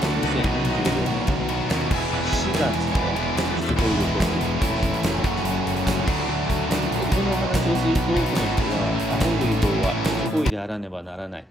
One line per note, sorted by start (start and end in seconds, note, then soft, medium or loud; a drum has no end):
0.00 0.18 D2 loud
0.00 0.41 D3 loud
0.00 0.42 D3 medium
0.00 0.42 F#3 medium
0.00 0.42 A3 loud
0.00 0.42 A3 medium
0.00 0.43 A3 medium
0.00 0.42 D4 loud
0.00 0.42 D4 medium
0.00 0.43 D4 loud
0.00 0.43 F#4 loud
0.00 snare loud
0.00 ride loud
0.05 0.44 F#4 loud
0.23 0.39 C#2 medium
0.23 1.03 D#3 medium
0.23 0.65 B3 loud
0.23 ride medium
0.44 0.77 B1 loud
0.44 1.05 B2 medium
0.44 1.47 D#3 loud
0.44 1.06 F#3 medium
0.44 1.09 B3 medium
0.44 1.07 D#4 loud
0.44 kick loud
0.44 ride medium
0.48 1.06 F#4 loud
0.65 0.93 F#3 medium
0.65 0.93 B3 medium
0.65 0.93 D#4 medium
0.65 ride medium
0.85 1.02 B1 medium
0.85 snare loud
0.85 ride loud
1.06 1.23 B1 medium
1.06 1.70 B3 medium
1.06 1.69 D#4 medium
1.06 1.68 F#4 medium
1.06 ride medium
1.11 1.67 B2 medium
1.11 1.68 F#3 medium
1.27 1.60 B1 loud
1.27 kick loud
1.27 ride loud
1.49 1.69 B2 medium
1.49 1.70 D#3 medium
1.49 1.69 F#3 medium
1.49 1.72 B3 medium
1.49 1.68 F#4 medium
1.49 ride medium
1.68 1.86 D#2 medium
1.68 1.88 B2 medium
1.68 1.89 D#3 medium
1.68 1.89 F#3 medium
1.68 1.93 B3 medium
1.68 1.90 D#4 medium
1.68 snare loud
1.68 ride loud
1.72 1.90 F#4 medium
1.87 2.10 G#4 medium
1.87 1.89 D#5 medium
1.91 2.07 E1 medium
1.91 2.52 E2 medium
1.91 2.52 B2 medium
1.91 2.53 E3 loud
1.91 2.53 G#3 medium
1.91 2.53 B3 loud
1.91 2.95 E4 medium
1.91 2.11 E5 loud
1.91 kick loud
1.91 crash loud
1.95 2.54 G#4 loud
2.11 2.27 E1 medium
2.11 2.39 G#3 medium
2.11 2.40 B3 soft
2.11 2.40 E4 medium
2.11 2.31 D5 medium
2.11 2.33 F#5 medium
2.33 2.49 E1 medium
2.33 2.71 G#4 medium
2.33 2.74 E5 loud
2.33 kick medium
2.33 ride medium
2.54 2.70 E1 medium
2.54 3.15 E2 medium
2.54 3.15 B2 medium
2.54 3.15 E3 medium
2.54 3.16 G#3 medium
2.54 3.15 B3 medium
2.54 snare loud
2.54 ride loud
2.58 3.14 G#4 medium
2.73 2.90 E1 medium
2.73 ride medium
2.86 snare soft
2.92 3.11 E1 medium
2.92 3.13 E3 medium
2.92 3.14 G#3 medium
2.92 3.13 B3 medium
2.92 2.94 C#5 medium
2.92 3.15 D5 loud
2.92 kick loud
2.92 ride loud
2.96 3.12 E4 medium
2.96 3.14 B4 medium
3.13 3.31 E1 medium
3.13 3.57 G#3 medium
3.13 3.56 B3 medium
3.13 3.55 E4 medium
3.13 3.56 G#4 loud
3.13 3.34 B4 medium
3.13 3.36 D5 medium
3.13 ride medium
3.18 3.58 E2 medium
3.18 3.57 B2 medium
3.18 3.57 E3 medium
3.35 3.52 E1 medium
3.35 3.55 B4 medium
3.35 3.57 D5 medium
3.35 snare loud
3.35 ride loud
3.50 3.69 A3 medium
3.50 3.71 B3 medium
3.56 3.73 E2 medium
3.56 3.72 C4 medium
3.56 3.74 D4 medium
3.56 3.77 E5 loud
3.60 3.75 E4 medium
3.60 snare medium
3.65 3.77 F4 medium
3.65 3.78 G4 medium
3.69 3.79 A4 medium
3.69 3.80 B4 medium
3.69 floor tom loud
3.76 4.11 E1 medium
3.76 4.39 E2 loud
3.76 4.39 B2 medium
3.76 4.40 E3 medium
3.76 4.40 G#3 loud
3.76 4.39 B3 loud
3.76 3.82 C5 medium
3.76 3.83 D5 medium
3.76 kick loud
3.76 crash loud
3.81 4.39 E4 loud
3.81 4.62 G#4 medium
3.81 4.62 B4 medium
3.81 4.60 E5 medium
3.81 4.62 G#5 medium
4.00 snare soft
4.00 closed hi-hat medium
4.20 4.36 E1 medium
4.20 kick medium
4.20 snare loud
4.20 closed hi-hat loud
4.40 4.57 E1 medium
4.40 4.62 E2 medium
4.40 4.61 B2 medium
4.40 4.59 E3 medium
4.40 4.61 G#3 medium
4.40 4.60 B3 medium
4.40 4.60 E4 medium
4.40 closed hi-hat medium
4.60 4.94 E1 loud
4.60 5.22 E3 loud
4.60 5.23 A3 loud
4.60 5.23 C#4 loud
4.60 5.24 E4 medium
4.60 5.22 A4 medium
4.60 5.23 C#5 medium
4.60 5.23 E5 medium
4.60 kick loud
4.60 closed hi-hat loud
4.65 5.25 E4 loud
4.83 kick medium
4.83 closed hi-hat medium
4.94 closed hi-hat soft
5.03 5.19 F1 medium
5.03 snare loud
5.03 closed hi-hat loud
5.22 5.40 F#1 medium
5.22 5.82 F#2 medium
5.22 5.84 C#3 medium
5.22 5.86 F#3 loud
5.22 5.85 A3 loud
5.22 5.86 C#4 loud
5.22 6.07 F#4 medium
5.22 6.06 A4 medium
5.22 6.07 C#5 medium
5.22 6.07 F#5 medium
5.22 kick loud
5.22 closed hi-hat medium
5.26 5.87 F#4 loud
5.36 snare soft
5.43 5.60 F#1 loud
5.43 closed hi-hat loud
5.66 5.82 F#1 medium
5.66 closed hi-hat medium
5.76 closed hi-hat soft
5.83 6.03 F#1 medium
5.83 6.05 F#2 medium
5.83 6.06 C#3 medium
5.83 6.06 F#3 medium
5.83 6.06 A3 medium
5.83 6.07 C#4 medium
5.83 6.10 F#4 medium
5.83 kick medium
5.83 closed hi-hat loud
5.88 snare loud
6.05 6.24 D2 medium
6.05 6.68 D3 medium
6.05 7.09 F#3 loud
6.05 6.69 A3 medium
6.05 7.12 D5 medium
6.05 7.10 F#5 medium
6.05 kick loud
6.05 crash loud
6.09 6.70 D4 loud
6.09 7.11 F#4 medium
6.09 6.70 F#4 medium
6.09 7.12 A4 medium
6.09 snare soft
6.28 6.45 D2 loud
6.50 6.66 D2 medium
6.50 kick medium
6.50 closed hi-hat medium
6.69 6.86 D2 loud
6.69 7.10 D3 medium
6.69 7.10 A3 loud
6.69 7.11 D4 medium
6.69 7.12 F#4 loud
6.69 snare loud
6.69 closed hi-hat loud
6.82 closed hi-hat soft
6.91 7.07 A#1 medium
6.91 closed hi-hat medium
7.02 closed hi-hat medium
7.11 7.44 B1 loud
7.11 7.73 B2 loud
7.11 7.74 F#3 medium
7.11 7.74 B3 loud
7.11 7.75 D#4 loud
7.11 8.56 F#4 medium
7.11 8.57 B4 medium
7.11 8.57 D#5 medium
7.11 8.56 F#5 medium
7.11 kick loud
7.11 closed hi-hat loud
7.15 7.74 F#4 loud
7.33 closed hi-hat medium
7.54 7.70 B1 loud
7.54 kick medium
7.54 snare loud
7.54 closed hi-hat loud
7.75 7.91 B1 medium
7.75 8.36 B2 medium
7.75 8.36 F#3 medium
7.75 8.37 B3 medium
7.75 8.37 D#4 medium
7.75 8.36 F#4 medium
7.75 snare soft
7.75 closed hi-hat medium
7.95 8.28 B1 loud
7.95 kick loud
7.95 closed hi-hat loud
8.14 8.35 B2 medium
8.14 8.35 F#3 medium
8.14 8.35 B3 medium
8.14 8.35 D#4 medium
8.14 kick medium
8.14 closed hi-hat medium
8.26 closed hi-hat medium
8.35 8.54 G#1 medium
8.35 8.57 B2 medium
8.35 8.57 F#3 medium
8.35 8.57 B3 medium
8.35 snare loud
8.35 closed hi-hat medium
8.40 8.58 D#4 medium
8.40 8.59 F#4 medium
8.57 8.74 A1 loud
8.57 9.19 A2 medium
8.57 9.21 E3 loud
8.57 9.20 A3 medium
8.57 9.21 C#4 medium
8.57 10.44 E4 medium
8.57 10.44 A4 medium
8.57 10.43 C#5 medium
8.57 10.44 E5 medium
8.57 kick loud
8.57 crash loud
8.62 9.24 E4 loud
8.69 snare soft
8.81 8.96 A1 loud
9.00 9.17 A1 medium
9.00 closed hi-hat medium
9.11 closed hi-hat medium
9.21 9.37 A1 loud
9.21 9.82 A2 medium
9.21 9.82 E3 medium
9.21 9.83 A3 loud
9.21 9.83 C#4 medium
9.21 kick medium
9.21 snare loud
9.21 closed hi-hat loud
9.25 9.82 E4 medium
9.41 9.59 A1 medium
9.41 closed hi-hat medium
9.52 closed hi-hat medium
9.62 9.79 A1 medium
9.62 9.82 A2 medium
9.62 9.82 E3 medium
9.62 9.82 A3 medium
9.62 9.83 C#4 medium
9.62 9.83 E4 loud
9.62 kick loud
9.62 closed hi-hat loud
9.83 10.00 A1 medium
9.83 10.25 E3 medium
9.83 10.25 A3 medium
9.83 10.24 C#4 medium
9.83 10.24 E4 medium
9.83 kick medium
9.83 closed hi-hat medium
9.88 10.26 A2 medium
10.05 10.21 A1 loud
10.05 snare loud
10.05 closed hi-hat loud
10.14 closed hi-hat soft
10.26 10.42 A2 medium
10.26 closed hi-hat medium
10.37 closed hi-hat medium
10.45 10.50 E1 loud
10.45 10.50 E2 medium
10.45 10.50 B2 medium
10.45 10.50 E3 loud
10.45 10.50 G#3 medium
10.45 10.50 E4 medium
10.45 10.50 B4 medium
10.45 10.50 E5 medium
10.45 kick loud
10.45 crash loud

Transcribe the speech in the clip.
2024年 4月の 基地方位旅行計画です。このお話をすると多くの人はあらゆる移動は基地方位であらねばならない。